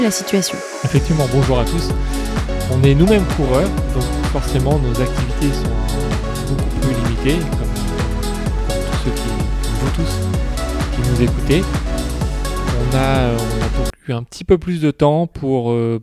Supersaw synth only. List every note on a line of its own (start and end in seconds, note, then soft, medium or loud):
0.96 1.16 C#4 medium
0.96 1.16 F#4 medium
0.96 1.16 A4 loud
1.20 1.44 C#4 loud
1.20 1.44 F#4 medium
1.20 1.44 C#5 loud
1.55 1.80 C#4 medium
1.55 1.80 F#4 medium
1.55 1.80 A4 medium
1.90 2.34 C#4 medium
1.90 2.34 F#4 medium
1.90 2.34 A4 medium
2.49 2.64 C#4 medium
2.49 2.64 F#4 medium
2.49 2.64 C#5 loud
2.84 3.04 B3 medium
2.84 3.04 C#4 medium
2.84 3.04 D4 medium
2.84 3.04 F#4 medium
2.84 3.04 C#5 loud
3.07 3.32 B3 loud
3.07 3.32 C#4 medium
3.07 3.32 D4 medium
3.07 3.32 F#4 medium
3.07 3.32 E5 loud
3.42 3.67 B3 medium
3.42 3.67 C#4 medium
3.42 3.67 D4 medium
3.42 3.67 F#4 medium
3.42 3.67 C#5 medium
3.77 4.22 B3 medium
3.77 4.22 C#4 medium
3.77 4.22 D4 medium
3.77 4.21 F#4 medium
3.77 4.22 C#5 medium
4.36 4.52 B3 medium
4.36 4.52 C#4 medium
4.36 4.52 D4 medium
4.36 4.52 F#4 medium
4.36 4.52 E5 loud
4.71 4.91 C#4 medium
4.71 4.91 F#4 medium
4.71 4.91 A4 loud
4.95 5.19 C#4 loud
4.95 5.19 F#4 medium
4.95 5.19 C#5 loud
5.30 5.55 C#4 medium
5.30 5.55 F#4 medium
5.30 5.55 A4 medium
5.65 6.09 C#4 medium
5.65 6.09 F#4 medium
5.65 6.09 A4 medium
6.24 6.39 C#4 medium
6.24 6.39 F#4 medium
6.24 6.39 C#5 loud
6.59 6.79 B3 medium
6.59 6.79 E4 medium
6.59 6.79 G#4 loud
6.82 7.07 B3 loud
6.82 7.07 E4 medium
6.82 7.07 C#5 loud
7.17 7.42 B3 medium
7.17 7.42 E4 medium
7.17 7.42 G#4 medium
7.53 7.97 B3 medium
7.53 7.97 E4 medium
7.53 7.97 G#4 medium
7.99 8.20 B3 medium
7.99 8.20 E4 medium
7.99 8.20 B4 medium
8.23 8.43 B3 medium
8.23 8.43 E4 medium
8.23 8.43 G#4 medium
8.46 8.66 C#4 medium
8.46 8.66 F#4 medium
8.46 8.66 A4 loud
8.70 8.94 C#4 loud
8.70 8.94 F#4 medium
8.70 8.94 C#5 loud
9.05 9.30 C#4 medium
9.05 9.30 F#4 medium
9.05 9.30 A4 medium
9.40 9.84 C#4 medium
9.40 9.84 F#4 medium
9.40 9.84 A4 medium
9.99 10.14 C#4 medium
9.99 10.14 F#4 medium
9.99 10.14 C#5 loud
10.34 10.54 B3 medium
10.34 10.54 C#4 medium
10.34 10.54 D4 medium
10.34 10.54 F#4 medium
10.34 10.54 C#5 loud
10.57 10.82 B3 loud
10.57 10.82 C#4 medium
10.57 10.82 D4 medium
10.57 10.82 F#4 medium
10.57 10.82 E5 loud
10.92 11.17 B3 medium
10.92 11.17 C#4 medium
10.92 11.17 D4 medium
10.92 11.17 F#4 medium
10.92 11.17 C#5 medium
11.28 11.72 B3 medium
11.28 11.72 C#4 medium
11.28 11.72 D4 medium
11.28 11.72 F#4 medium
11.28 11.72 C#5 medium
11.86 12.02 B3 medium
11.86 12.02 C#4 medium
11.86 12.02 D4 medium
11.86 12.02 F#4 medium
11.86 12.02 E5 loud
12.21 12.41 C#4 medium
12.21 12.41 F#4 medium
12.21 12.41 A4 loud
12.45 12.69 C#4 loud
12.45 12.69 F#4 medium
12.45 12.69 C#5 loud
12.80 13.05 C#4 medium
12.80 13.05 F#4 medium
12.80 13.05 A4 medium
13.15 13.59 C#4 medium
13.15 13.59 F#4 medium
13.15 13.59 A4 medium
13.74 13.89 C#4 medium
13.74 13.89 F#4 medium
13.74 13.89 C#5 loud